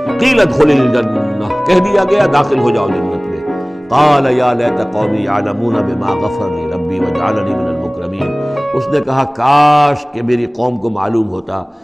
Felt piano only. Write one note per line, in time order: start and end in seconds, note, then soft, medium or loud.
0.05 0.40 B2 medium
0.05 0.40 B3 loud
0.05 0.41 C#4 loud
0.05 0.41 D#4 medium
0.05 0.41 A#4 loud
0.66 0.98 B2 medium
0.66 0.99 B3 medium
0.66 0.99 C#4 medium
0.66 0.99 D#4 medium
0.66 1.00 F#4 medium
1.12 1.59 B2 medium
1.12 1.60 B3 medium
1.12 1.60 C#4 medium
1.12 1.61 D#4 medium
1.12 1.49 C#5 loud
1.49 1.70 B4 medium
1.49 1.70 D#5 medium
1.72 1.84 D#5 medium
1.72 1.84 F#5 medium
1.85 2.06 B4 medium
1.85 2.05 D#5 medium
2.06 2.20 A#4 soft
2.06 2.39 C#5 medium
2.19 2.79 C#3 medium
2.19 2.79 G#3 medium
2.19 2.79 B3 medium
2.19 2.80 D#4 medium
2.19 2.80 F4 medium
2.19 2.80 A#4 medium
2.88 3.23 F#3 loud
2.88 3.23 C#4 loud
2.88 3.23 E4 loud
2.88 3.24 G#4 medium
2.88 3.24 A#4 loud
3.46 3.79 F#3 medium
3.46 3.80 C#4 medium
3.46 3.80 E4 medium
3.46 3.81 G#4 medium
3.46 3.81 A#4 medium
3.95 4.42 F#3 medium
3.95 4.42 C#4 medium
3.95 4.43 E4 medium
3.95 4.43 G#4 medium
3.95 4.43 A#4 loud
4.64 5.00 F#3 medium
4.64 5.01 C#4 medium
4.64 5.00 E4 medium
4.64 5.01 G#4 medium
4.64 5.02 A#4 loud
5.00 5.61 C3 medium
5.00 5.61 C4 medium
5.00 5.61 D4 medium
5.00 5.61 E4 medium
5.00 5.62 B4 medium
5.71 6.51 B2 medium
5.71 6.51 B3 medium
5.71 6.52 C#4 medium
5.71 6.52 D#4 medium
5.71 6.52 A#4 medium
6.99 7.32 B2 medium
6.99 7.32 B3 medium
6.99 7.33 C#4 medium
6.99 7.33 D#4 medium
6.99 7.33 B4 medium
7.47 7.83 B2 medium
7.47 7.83 B3 medium
7.47 7.84 C#4 medium
7.47 7.84 D#4 medium
7.47 7.85 F#4 medium
8.18 8.54 C#3 medium
8.18 8.54 G#3 medium
8.18 8.54 B3 medium
8.18 8.55 D#4 medium
8.18 8.55 F4 medium
8.18 8.55 A#4 medium